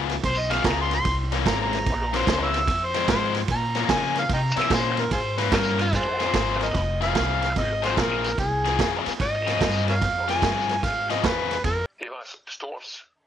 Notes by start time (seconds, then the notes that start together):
Already playing: C#2 C#3 B3 F4 G#4
0.10 snare, ride
0.23 B1 C5, kick, snare, ride
0.39 D#5
0.50 C#3 B3 F4 G#4 F5, snare, ride
0.64 C#2 C#3 B3 F4 G#4 A#5, kick, snare, ride
0.81 C6
0.91 C6, snare, ride
1.05 C2, kick, snare, ride
1.32 C3 E3 A#3 C#4, snare, ride
1.46 G#1 C3 E3 A#3 C#4 A#5, kick, snare, ride
1.62 A#5
1.73 snare, ride
1.86 A#1, kick, snare, ride
2.13 C3 E3 A#3 C#4 C5, snare, ride
2.27 C#2 C3 E3 A#3 C#4, kick, snare, ride
2.43 B4 C#5 E5
2.54 snare, ride
2.67 F2, kick, snare, ride
2.85 C5
2.94 F2 F3 G#3 C4, snare, ride
3.08 F2 G#2 F3 G#3 C4 C5, kick, snare, ride
3.35 snare, ride
3.48 A#2 A#5, kick, snare, ride
3.75 A#2 F3 A#3 C#4, snare, ride
3.89 A#2 C#3 F3 A#3 C#4 G#5, kick, snare, ride
4.15 F5, snare, ride
4.29 C3, kick, snare, ride
4.33 D#5 G5 A#5
4.56 C3 E3 A#3 C#4 E5, muted upright bass stroke, snare, ride
4.70 A#2 C3 E3 A#3 C#4 F4 G#4 C5, kick, snare, ride
4.97 A#4, snare, ride
5.11 G#2 F4 G#4 C5, kick, snare, ride
5.38 C3 E3 A#3 C#4 B4, snare, ride
5.52 G2 C3 E3 A#3 C#4 A#4, kick, snare, ride
5.79 F4, snare, ride
5.93 F2 F4 G#4 C5, kick, snare, crash
6.19 F3 C4 F4 G#4, snare, ride
6.34 G#1 F3 C4 F4 G#4, kick, snare, ride
6.61 A#4 C5 D#5, snare, ride
6.75 F1, kick, snare, ride
7.01 F3 C4 F4 G#4 F5, snare, ride
7.15 C2 F3 C4 F4 G#4, kick, snare, ride
7.42 snare, ride
7.56 G#1 D#5, kick, snare, ride
7.82 F3 C4 F4 G#4 C5, snare, ride
7.97 A#1 F3 C4 F4 G#4 A#4, kick, snare, ride
8.24 snare, ride
8.38 C2 G#4, kick, snare, ride
8.65 F3 C4 F4 G#4, snare, ride
8.79 F2 F3 C4 F4 G#4, kick, snare, ride
9.06 muted upright bass stroke, snare, ride
9.20 G#2 D#5, kick, snare, ride
9.47 F3 C4 F4 G#4, snare, ride
9.61 G2 F3 C4 F4 G#4, kick, snare, ride
9.88 A#4 C#5 F5, snare, ride
10.01 F2, kick, snare, ride
10.28 F3 C4 F4 G#4 G#5, snare, ride
10.42 G2 F3 C4 F4 G#4, kick, snare, ride
10.69 snare, ride
10.83 G#2 F5, kick, snare, ride
11.10 F3 C4 F4 G#4 D#5, snare, ride
11.24 E2 F3 C4 F4 G#4 B4, kick, snare, ride
11.51 snare, ride
11.64 F2 A#4, kick, snare, ride